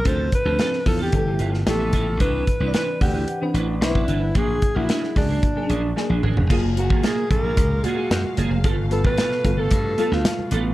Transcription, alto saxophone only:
\new Staff \with { instrumentName = "Alto saxophone" } { \time 4/4 \key ges \lydian \tempo 4 = 112 c''8 ces''4 a'16 g'4 r16 a'4 | b'4 b'8 g'4 r8 e'4 | aes'8. fes'8. d'2 r8 | r8 ges'8 aes'8 bes'4 ges'4 r8 |
r8 a'16 b'4 a'4 f'8. r8 | }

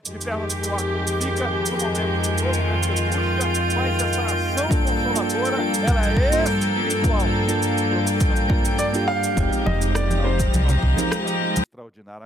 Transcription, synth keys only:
\new Staff \with { instrumentName = "Synth keys" } { \time 4/4 \key f \dorian \tempo 4 = 103 r1 | r1 | <bes d' f' a'>8. <bes d' f' a'>8. <bes d' f' a'>16 r4 <bes d' f' c''>16 r4 | <bes d' f' a'>8. <bes d' f' a'>8. <bes d' f' a'>4 <bes d' f' bes'>16 r8 <bes d' f' g'>8. |
<aes c' ees' g'>8. <aes c' ees' g'>8. <aes c' ees' g'>16 r4 <aes c' ees' bes'>16 r4 | }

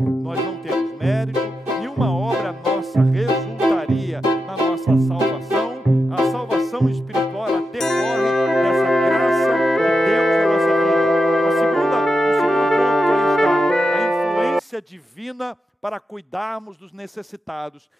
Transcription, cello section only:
\new Staff \with { instrumentName = "Cello section" } { \clef bass \time 3/4 \key c \major \tempo 4 = 184 c4 r2 | c4 r2 | c4 r2 | c4 r2 |
c4 r2 | c4 r2 | c4 r2 | c4 r2 |
r2. | r2. | r2. | r2. |
r2. | r2. | r2. | }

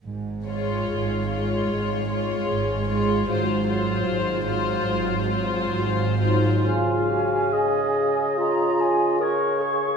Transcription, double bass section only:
\new Staff \with { instrumentName = "Double bass section" } { \clef bass \time 4/4 \key des \major \tempo 4 = 73 aes,,4 aes,,4 aes,,4 aes,,4 | aes,,4 aes,,4 aes,,4 aes,,4 | r1 | }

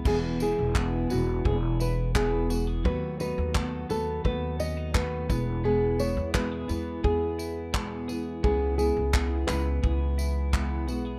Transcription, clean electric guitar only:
\new Staff \with { instrumentName = "Clean electric guitar" } { \time 4/4 \key e \major \tempo 4 = 86 e8 e'8 gis'8 b8 gis'8 e'8 b8 fis'16 gis'16 | fis8 dis'8 a'8 b8 a'8 cis'16 dis'16 b8 b8 | b8 e'8 fis'16 gis'16 b8 gis'8 e'8 b8 gis'8 | b8 e'8 gis'8 b8 gis'8 e'8 b8 fis'16 gis'16 | }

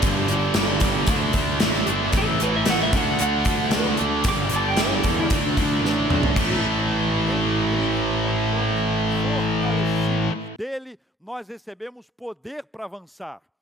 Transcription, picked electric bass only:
\new Staff \with { instrumentName = "Picked electric bass" } { \clef bass \time 4/4 \key d \major \tempo 4 = 114 g,,8 g,,8 g,,8 g,,8 d,8 d,8 a,,8 g,,8 | a,,8 a,,8 a,,8 d,8 d,8 d,8 d,8 d,8 | g,,8 g,,8 g,,8 e,8 d,8 d,8 a,,8 b,,8 | a,,1~ |
a,,1 | }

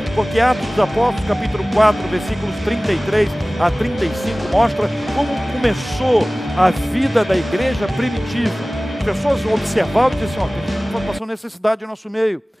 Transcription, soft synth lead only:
\new Staff \with { instrumentName = "Soft synth lead" } { \time 4/4 \key g \major \tempo 4 = 107 d''4 g''4 fis''2 | e''4 d''4 b'8 b'8 c''4 | d''4 g''4 fis''2 | e''4 d''4 g''8 a'8 e''4 |
d''1 | }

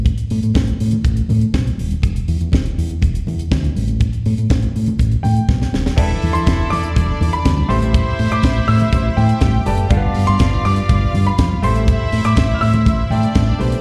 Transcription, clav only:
\new Staff \with { instrumentName = "Clav" } { \time 4/4 \key a \minor \tempo 4 = 122 r1 | r1 | r1 | <e e' gis' a' d''>4. r2 <a g' a' c''>8~ |
<a g' a' c''>4 r2 r8 <a g' b' d''>8 | <g b d' f' a'>4. r2 <a g' a' c''>8~ | <a g' a' c''>4 r2 r8 <a g' b' c''>8 | }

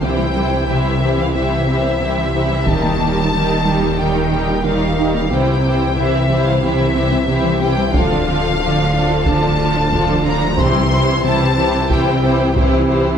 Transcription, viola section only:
\new Staff \with { instrumentName = "Viola section" } { \time 4/4 \key c \mixolydian \tempo 4 = 91 <e e'>8 <e e'>8 <e e'>8 <e e'>8 <e e'>8 <e e'>8 <e e'>8 <e e'>8 | <g ees'>8 <g ees'>8 <g ees'>8 <g ees'>8 <g ees'>8 <g ees'>8 <g ees'>8 <g ees'>8 | <e e'>8 <e e'>8 <e e'>8 <e e'>8 <e e'>8 <e e'>8 <e e'>8 <e e'>8 | <f d'>8 <f d'>8 <f d'>8 <f d'>8 <f d'>8 <f d'>8 <f d'>8 <f d'>8 |
<e e'>8 <e e'>8 <e e'>8 <e e'>8 <e e'>8 <e e'>8 <e e'>8 <e e'>8 | }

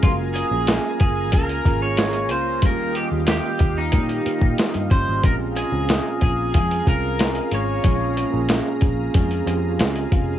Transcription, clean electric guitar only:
\new Staff \with { instrumentName = "Clean electric guitar" } { \time 4/4 \key bes \minor \tempo 4 = 92 f'8 aes'4 aes'8 bes'8. des''8. c''8 | bes'8 g'8 g'8. ees'4.~ ees'16 c''8 | bes'8 aes'4 aes'8 aes'8 bes'4 des''8~ | des''4. r2 r8 | }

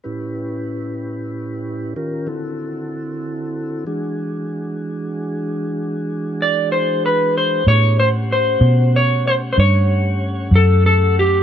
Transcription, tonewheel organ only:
\new Staff \with { instrumentName = "Tonewheel organ" } { \time 12/8 \key e \mixolydian \tempo 4. = 63 <a, cis' e' g' b'>2. <dis cis' f' g' bes'>8 <d c' e' fis' a'>2~ <d c' e' fis' a'>8 | <e gis d' fis' gis'>1. | \key a \mixolydian <b d' g' gis'>8 <a cis' g' fis''>1~ <a cis' g' fis''>4. | }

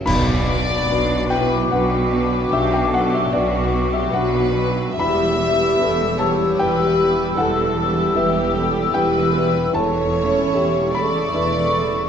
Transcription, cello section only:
\new Staff \with { instrumentName = "Cello section" } { \clef bass \time 3/4 \key b \minor \tempo 4 = 75 b,4 b,4 b,4 | b,4 b,4 b,4 | e,4 e,4 e,4 | e,4 e,4 e,4 |
e,4 e,4 e,4 | }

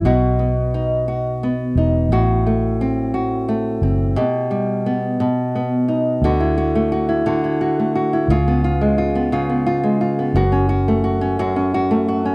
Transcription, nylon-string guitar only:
\new Staff \with { instrumentName = "Nylon-string guitar" } { \time 6/8 \key d \mixolydian \tempo 4. = 58 <b, fis'>8 b8 dis'8 fis'8 b8 dis'8 | <a, fis'>8 a8 c'8 fis'8 a8 c'8 | <b, g'>8 g8 b8 b,8 b8 dis'8 | <d fis'>16 e'16 fis'16 a16 fis'16 e'16 <d fis'>16 e'16 fis'16 a16 fis'16 e'16 |
<cis eis'>16 b16 eis'16 gis16 eis'16 b16 <cis eis'>16 b16 eis'16 gis16 eis'16 b16 | <fis, fis'>16 cis'16 fis'16 a16 fis'16 cis'16 <fis, fis'>16 cis'16 fis'16 a16 fis'16 cis'16 | }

